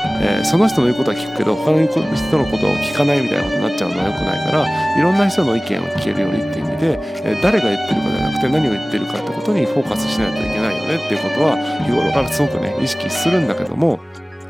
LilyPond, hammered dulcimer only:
\new Staff \with { instrumentName = "Hammered dulcimer" } { \time 3/4 \tempo 4 = 92 <fis a d'>8 r8 <fis a d'>8 r8 <fis d'>8 r8 | <fis a c'>8 r8 <d fis a>8 r8 <fis a d'>8 r8 | <g bes ees'>8 r8 <g bes ees'>8 r8 <g bes ees'>8 r8 | <g bes d'>8 r8 <g bes ees'>8 r8 <g bes ees'>8 r8 |
<fis a d'>8 r8 <fis a d'>8 r8 <fis d'>8 r8 | <fis a c'>8 r8 <fis a c'>8 r8 <fis a d'>8 r8 | <g bes ees'>8 r8 <g bes fis'>8 r8 <g bes ees'>8 r8 | }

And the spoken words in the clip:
えー、その人の言うことは聞くけど他の人のことを聞かないみたいなことになっちゃうのは良くないからいろんな人の意見を聞けるようにっていう意味で、えー、誰が言ってるかではなくて何を言ってるかってことにフォーカスしないといけないよねっていうことは日頃からすごくね意識するんだけども